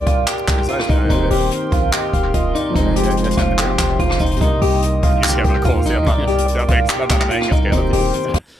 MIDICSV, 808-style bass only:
0, 0, Header, 1, 2, 480
1, 0, Start_track
1, 0, Key_signature, -3, "minor"
1, 0, Tempo, 413793
1, 1276, Time_signature, 4, 2, 24, 8
1, 9728, End_track
2, 0, Start_track
2, 0, Title_t, "808-style bass"
2, 0, Program_c, 0, 38
2, 77, Note_on_c, 0, 36, 107
2, 307, Note_off_c, 0, 36, 0
2, 556, Note_on_c, 0, 36, 103
2, 787, Note_off_c, 0, 36, 0
2, 1037, Note_on_c, 0, 36, 112
2, 1267, Note_off_c, 0, 36, 0
2, 1277, Note_on_c, 0, 27, 113
2, 1507, Note_off_c, 0, 27, 0
2, 1516, Note_on_c, 0, 27, 105
2, 1747, Note_off_c, 0, 27, 0
2, 1997, Note_on_c, 0, 34, 102
2, 2227, Note_off_c, 0, 34, 0
2, 2476, Note_on_c, 0, 27, 103
2, 2707, Note_off_c, 0, 27, 0
2, 2716, Note_on_c, 0, 27, 109
2, 2947, Note_off_c, 0, 27, 0
2, 3196, Note_on_c, 0, 29, 109
2, 3888, Note_off_c, 0, 29, 0
2, 3916, Note_on_c, 0, 29, 105
2, 4377, Note_off_c, 0, 29, 0
2, 4395, Note_on_c, 0, 29, 104
2, 4626, Note_off_c, 0, 29, 0
2, 4636, Note_on_c, 0, 29, 108
2, 4866, Note_off_c, 0, 29, 0
2, 4875, Note_on_c, 0, 29, 108
2, 5106, Note_off_c, 0, 29, 0
2, 5116, Note_on_c, 0, 36, 113
2, 5346, Note_off_c, 0, 36, 0
2, 5356, Note_on_c, 0, 36, 107
2, 5817, Note_off_c, 0, 36, 0
2, 5835, Note_on_c, 0, 36, 102
2, 6296, Note_off_c, 0, 36, 0
2, 6315, Note_on_c, 0, 36, 106
2, 6546, Note_off_c, 0, 36, 0
2, 6556, Note_on_c, 0, 39, 106
2, 6796, Note_on_c, 0, 34, 100
2, 6813, Note_off_c, 0, 39, 0
2, 6922, Note_on_c, 0, 39, 99
2, 6939, Note_off_c, 0, 34, 0
2, 7030, Note_off_c, 0, 39, 0
2, 7036, Note_on_c, 0, 36, 112
2, 7727, Note_off_c, 0, 36, 0
2, 7756, Note_on_c, 0, 36, 106
2, 7986, Note_off_c, 0, 36, 0
2, 8236, Note_on_c, 0, 36, 102
2, 8467, Note_off_c, 0, 36, 0
2, 8717, Note_on_c, 0, 36, 110
2, 8947, Note_off_c, 0, 36, 0
2, 8957, Note_on_c, 0, 27, 113
2, 9187, Note_off_c, 0, 27, 0
2, 9197, Note_on_c, 0, 27, 103
2, 9427, Note_off_c, 0, 27, 0
2, 9677, Note_on_c, 0, 34, 101
2, 9728, Note_off_c, 0, 34, 0
2, 9728, End_track
0, 0, End_of_file